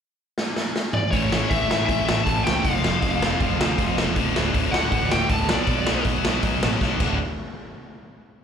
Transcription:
0.38 snare
0.56 snare
0.76 snare
0.93 lead electric guitar D5, mid tom
1.11 picked electric bass A1, distorted electric guitar A2 E3, lead electric guitar C#5, kick, open hi-hat
1.16 distorted electric guitar A3
1.32 picked electric bass A1, distorted electric guitar A2 E3 A3, snare
1.50 picked electric bass A1, distorted electric guitar A2 E3 A3, lead electric guitar E5, kick, open hi-hat
1.69 distorted electric guitar A2 E3 A3, picked electric bass A2, snare
1.86 picked electric bass A1, distorted electric guitar A2 E3 A3, lead electric guitar E5, kick, open hi-hat
2.07 picked electric bass A1, distorted electric guitar A2 E3 A3, snare
2.23 picked electric bass A1, distorted electric guitar A2 E3, lead electric guitar A5, kick, open hi-hat
2.27 distorted electric guitar A3
2.44 picked electric bass C#2, distorted electric guitar A2 E3 A3, lead electric guitar G5, snare
2.60 lead electric guitar F5
2.64 picked electric bass F1, distorted electric guitar F2 C3 F3, kick, open hi-hat
2.82 picked electric bass F1, distorted electric guitar F2 C3 F3, snare
3.02 picked electric bass F1, distorted electric guitar F2 C3 F3, kick, open hi-hat
3.21 picked electric bass F1, distorted electric guitar F2 C3 F3, snare
3.40 picked electric bass F1, distorted electric guitar F2 C3 F3, kick, open hi-hat
3.60 picked electric bass D2, distorted electric guitar F2 C3 F3, snare
3.78 picked electric bass F1, distorted electric guitar F2 C3 F3, kick, open hi-hat
3.97 picked electric bass E1, distorted electric guitar F2 C3 F3, snare
4.16 picked electric bass D1, distorted electric guitar D2 A2 D3, kick, open hi-hat
4.36 picked electric bass D1, distorted electric guitar D2 A2 D3, snare
4.54 picked electric bass D1, distorted electric guitar D2 A2 D3, kick, open hi-hat
4.72 distorted electric guitar D2 A2, picked electric bass D2, lead electric guitar F#5, snare
4.76 distorted electric guitar D3
4.92 picked electric bass D1, distorted electric guitar D2 A2 D3, kick, open hi-hat
5.11 picked electric bass D1, distorted electric guitar D2 A2 D3, lead electric guitar G5, snare
5.29 picked electric bass D1, distorted electric guitar D2 A2 D3, lead electric guitar A5, kick, open hi-hat
5.49 picked electric bass B1, distorted electric guitar B2 F#3 B3, lead electric guitar D5, snare
5.67 picked electric bass B1, distorted electric guitar B2 F#3 B3, kick, open hi-hat
5.87 picked electric bass B1, distorted electric guitar B2 F#3 B3, snare
6.05 picked electric bass B1, distorted electric guitar B2 F#3 B3, kick, open hi-hat
6.24 picked electric bass B1, distorted electric guitar B2 F#3 B3, snare
6.43 picked electric bass B1, distorted electric guitar B2 F#3 B3, kick, open hi-hat
6.62 picked electric bass A1, distorted electric guitar B2 F#3 B3, snare
6.81 picked electric bass B1, distorted electric guitar B2 F#3 B3, kick, snare
7.00 picked electric bass D1, distorted electric guitar D2 A2 D3 A3 F#4, kick, crash

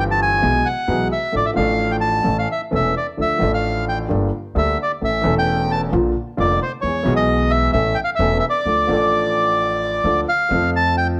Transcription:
Already playing: grand piano G1 G2 E3 G3 C4 G4, upright bass G1
0.11 bandoneon A5
0.22 bandoneon G#5
0.42 grand piano B1 B2 E3 G#3 B3 G#4, upright bass B1
0.66 bandoneon F#5
0.88 grand piano B1 B2 E3 G#3 B3 G#4, upright bass B1
1.12 bandoneon E5
1.32 grand piano A1 A2 F3 A3 D4 A4, upright bass A1
1.36 bandoneon D5
1.46 bandoneon E5
1.54 grand piano A1 A2 F3 A3 D4, upright bass A1, bandoneon F5
1.58 grand piano A4
1.91 bandoneon G5
2.01 bandoneon A5
2.24 grand piano A1 A2 E3 A3 C#4 A4, upright bass A1
2.39 bandoneon F5
2.52 bandoneon E5
2.71 grand piano E1 E2 E3 A3 C#4 A4, upright bass E1
2.75 bandoneon E5
2.97 bandoneon D5
3.17 grand piano D2 D3 F3 A3 D4 A4, upright bass D2
3.21 bandoneon E5
3.38 grand piano A1 A2 F3 A3 D4
3.42 upright bass A1, grand piano A4
3.54 bandoneon F5
3.89 bandoneon G5
4.09 grand piano G1 G2 G3 A#3 D4 A4, upright bass G1
4.55 grand piano D2 D3 G3 A#3 D4 A4, upright bass D2, bandoneon E5
4.82 bandoneon D5
5.01 grand piano A1 A2 E3 A3 C#4 A4, upright bass A1, bandoneon E5
5.21 grand piano E1 E2 E3 A3 C#4 A4, upright bass E1
5.38 bandoneon G5
5.72 bandoneon A5
5.92 grand piano A#1 A#2 D3 F3 A#3 F4, upright bass A#1
6.37 grand piano F1 F2 D3 F3 A#3 F4, upright bass F1, bandoneon D5
6.63 bandoneon C5
6.81 grand piano E2 E3 G#3 B3 G#4, upright bass E2, bandoneon C#5
7.03 grand piano B1 B2 E3 G#3 B3, upright bass B1
7.08 grand piano G#4
7.16 bandoneon D#5
7.50 bandoneon E5
7.72 upright bass A1, grand piano A1 A2 E3 A3 C#4 A4, bandoneon E5
7.95 bandoneon G5
8.04 bandoneon F5
8.15 upright bass E1, grand piano E3, bandoneon E5
8.20 grand piano E1 E2 A3 C#4 A4
8.39 bandoneon E5
8.50 bandoneon D5
8.66 upright bass D2, grand piano D2 D3 F3 A3 D4 A4
8.87 upright bass A1, grand piano A1 A2 F3 A3 D4 A4
10.04 upright bass D2, grand piano D2 D3 F3 A3 D4 A4
10.29 bandoneon F5
10.49 grand piano F2 F3 A3 C4, upright bass F2
10.53 grand piano A4
10.76 bandoneon A5
10.98 bandoneon G5

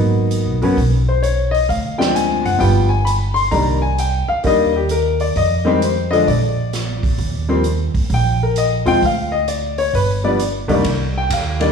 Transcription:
Already playing: upright bass G#1, grand piano F#3 A#3 B3 D#4
0.31 closed hi-hat
0.46 upright bass B1
0.61 upright bass G1, grand piano F#3 A#3 B3 C#4, open hi-hat
0.77 upright bass B1, kick, open hi-hat
1.09 grand piano C5
1.22 grand piano C#5, closed hi-hat
1.51 grand piano D#5, open hi-hat
1.69 upright bass D2, grand piano F5, kick, open hi-hat
1.98 grand piano F3 G#3 C4 D4 G5, snare
2.15 grand piano G#5, closed hi-hat
2.44 upright bass F#1, grand piano F#5, open hi-hat
2.58 upright bass G1, grand piano F3 G3 B3 F4 G5, kick, open hi-hat
2.89 grand piano G#5
3.05 grand piano B5, closed hi-hat
3.34 grand piano C6, open hi-hat
3.51 upright bass C2, grand piano D#3 G3 A#3 D4 A#5, kick, open hi-hat
3.82 grand piano G#5
3.98 grand piano G5, closed hi-hat
4.28 grand piano F5, muted upright bass stroke
4.44 upright bass D#2, grand piano D#3 G3 A#3 D4 D#5, kick, open hi-hat
4.76 grand piano G4
4.89 grand piano A#4, closed hi-hat
5.20 grand piano D5, open hi-hat
5.36 upright bass F2, grand piano D#5, kick, open hi-hat
5.65 grand piano D#3 G3 G#3 C4 G4
5.82 grand piano C5, closed hi-hat
6.11 grand piano D3 F3 G#3 D4 D#5, open hi-hat
6.27 upright bass A#1, grand piano D5, kick, open hi-hat
6.73 snare, closed hi-hat
7.03 kick, open hi-hat
7.18 upright bass D#2, kick, open hi-hat
7.49 grand piano F3 G3 A#3 C4
7.64 closed hi-hat
7.94 upright bass D2, kick, open hi-hat
8.10 upright bass A#1, kick, open hi-hat
8.14 grand piano G5
8.43 grand piano A#4
8.56 grand piano D#5, closed hi-hat
8.85 upright bass D#2, grand piano F3 G#3 C4 F4 G5, open hi-hat
9.02 upright bass D2, grand piano F5, kick, open hi-hat
9.32 grand piano D#5
9.48 grand piano D5, closed hi-hat
9.78 grand piano C#5, open hi-hat
9.93 upright bass G1, grand piano B4, kick, open hi-hat
10.24 grand piano F3 G3 B3 D4 D5
10.39 closed hi-hat
10.68 grand piano C2 D#3 G3 A#3 D4, upright bass C#2, open hi-hat
10.84 upright bass C2, kick, ride
11.18 grand piano G5
11.30 upright bass D#2, grand piano F5, kick, hi-hat pedal, ride
11.60 grand piano D#3 G3 A#3 D4 D5, ride

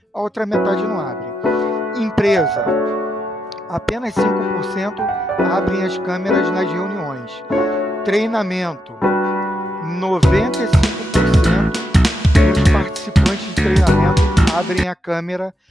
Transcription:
0.53 grand piano F#3 C#4 E4 B4
1.43 grand piano A3 D4 F#4 B4
2.26 grand piano E5
2.36 grand piano F#5
2.56 grand piano D5
2.66 grand piano A3 D4 F#4 C#5
4.16 grand piano G3 D4 F#4 B4
4.98 grand piano G5
5.09 grand piano F#5
5.29 grand piano D5
5.38 grand piano F#3 C#4 E4 B4
6.28 grand piano A3 C#4 F#4 B4
6.35 grand piano D4
7.50 grand piano A3 D4 F4 C#5
7.58 grand piano F#4
9.02 grand piano G3 D4 F#4 B4
10.23 slap bass F#1, grand piano F#3 C#4 E4 B4, kick, closed hi-hat
10.54 closed hi-hat
10.73 slap bass F#1, kick, closed hi-hat
10.83 snare, closed hi-hat
11.13 slap bass B1, grand piano A3 D4 F#4 B4, closed hi-hat
11.34 kick, closed hi-hat
11.44 slap bass A1, closed hi-hat
11.74 snare, closed hi-hat
11.94 slap bass B1, kick, closed hi-hat
12.05 snare, closed hi-hat
12.25 kick
12.35 slap bass D2, grand piano A3 D4 F#4 C#5, kick, closed hi-hat
12.55 slap bass C#2, closed hi-hat
12.65 slap bass D2, kick, closed hi-hat
12.96 closed hi-hat
13.16 slap bass C#2, kick, closed hi-hat
13.26 snare, closed hi-hat
13.57 slap bass D2, closed hi-hat
13.76 kick, closed hi-hat
13.87 slap bass G1, grand piano G3 D4 F#4 B4, closed hi-hat
14.17 kick, snare, closed hi-hat
14.37 slap bass A1, kick, closed hi-hat
14.47 snare, closed hi-hat
14.78 slap bass D2, closed hi-hat

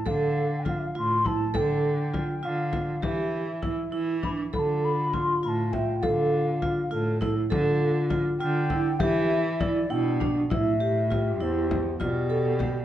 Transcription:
0.06 cello D3, vibraphone A4, flute F5, frame drum
0.36 frame drum
0.59 flute G5
0.65 vibraphone F4, flute F5, frame drum
0.79 flute E5
0.86 flute F5
0.95 cello A2, vibraphone F4, flute C6
1.25 vibraphone E4, flute A5, frame drum
1.54 cello D3, vibraphone A4, flute G5, frame drum
1.85 frame drum
2.14 vibraphone F4, frame drum
2.43 cello D3, vibraphone F4, flute F5
2.73 vibraphone F4, frame drum
3.02 cello E3, vibraphone G4, flute E5, frame drum
3.33 frame drum
3.62 vibraphone E4, frame drum
3.92 cello E3, vibraphone E4
4.23 vibraphone D4, flute B5, frame drum
4.53 cello D3, french horn F4, vibraphone A4, flute B5, frame drum
4.59 flute A5
4.83 flute B5, frame drum
5.13 vibraphone F4, flute C6, frame drum
5.43 cello A2, vibraphone F4, flute B5
5.48 flute A5
5.72 vibraphone E5, flute G5, frame drum
6.02 cello D3, vibraphone A4, flute F5, frame drum
6.33 frame drum
6.62 vibraphone F4, frame drum
6.91 cello A2, vibraphone F4, french horn A4
7.21 vibraphone E4, french horn A4, frame drum
7.50 cello D3, french horn F4, vibraphone A4, frame drum
7.81 frame drum
8.10 vibraphone F4, frame drum
8.39 cello D3, vibraphone F4, flute G5
8.70 vibraphone E4, frame drum
8.99 cello E3, french horn E4, vibraphone G4, flute E5, frame drum
9.30 frame drum
9.60 vibraphone E4, flute D5, frame drum
9.90 cello B2, french horn D4, vibraphone E4, flute G5
10.20 vibraphone D4, frame drum
10.50 cello A2, french horn E4, vibraphone E4, flute E5, frame drum
10.80 vibraphone G4
11.10 vibraphone F4, french horn G4, frame drum
11.40 cello E2, vibraphone E4, flute C5, frame drum
11.71 frame drum
11.99 cello B2, vibraphone F4, french horn G4, flute D5, frame drum
12.30 vibraphone A4
12.59 vibraphone G4, frame drum

